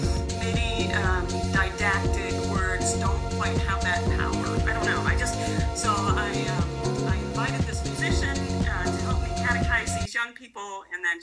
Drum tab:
HH |--o---o---o---o-|--o---o-o-o---o-|--o---o---o---o-|--o---o-o-o---o-|
SH |x-xxx-xxx-xxx-xx|x-xxx-xxx-xxx-xx|x-xxx-xxx-xxx-xx|x-xxx-xxx-xxx-xx|
SD |----o-------o---|----o-------o---|----o-------o---|----o-------o---|
BD |oo--o---o---o---|o---o---o---oo--|oo--o---o---o---|o---o---o---oo--|

HH |--o---o---o---o-|
SH |x-xxx-xxx-xxx-xx|
SD |----o-------o---|
BD |oo--o---o---o---|